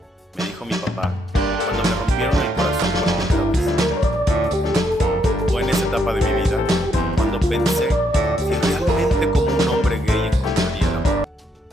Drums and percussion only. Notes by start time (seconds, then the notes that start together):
0.39 snare
0.71 snare
0.87 mid tom
1.03 floor tom
1.35 kick, crash, tambourine
1.60 closed hi-hat, tambourine
1.72 snare
1.84 snare, clap, closed hi-hat, tambourine
2.08 kick, closed hi-hat, tambourine
2.33 kick, snare
2.57 snare, tambourine
2.80 snare, clap, tambourine
2.94 snare
3.06 snare, tambourine
3.18 snare
3.30 kick, closed hi-hat, tambourine
3.54 kick, closed hi-hat, tambourine
3.67 snare
3.78 snare, clap, closed hi-hat, tambourine
4.02 kick, closed hi-hat, tambourine
4.27 kick, closed hi-hat, tambourine
4.51 closed hi-hat, tambourine
4.65 snare
4.75 snare, clap, closed hi-hat, tambourine
5.00 kick, closed hi-hat, tambourine
5.24 kick, closed hi-hat, tambourine
5.48 kick, closed hi-hat, tambourine
5.61 snare
5.72 snare, clap, closed hi-hat, tambourine
5.97 closed hi-hat, tambourine
6.21 kick, closed hi-hat, tambourine
6.45 kick, closed hi-hat, tambourine
6.69 snare, clap, closed hi-hat, tambourine
6.93 kick, closed hi-hat, tambourine
7.17 kick, closed hi-hat, tambourine
7.42 kick, closed hi-hat, tambourine
7.65 snare, clap, closed hi-hat, tambourine
7.90 kick, closed hi-hat, tambourine
8.14 kick, closed hi-hat, tambourine
8.38 closed hi-hat, tambourine
8.51 snare
8.62 snare, clap, closed hi-hat, tambourine
8.87 kick, open hi-hat, tambourine
9.11 kick, closed hi-hat, tambourine
9.35 kick, closed hi-hat, tambourine
9.48 snare
9.59 snare, clap, closed hi-hat, tambourine
9.83 kick, closed hi-hat, tambourine
10.08 kick, closed hi-hat
10.32 kick, closed hi-hat, tambourine
10.46 snare
10.57 snare, clap, closed hi-hat, tambourine
10.81 kick, snare, closed hi-hat, tambourine
11.05 kick, closed hi-hat, tambourine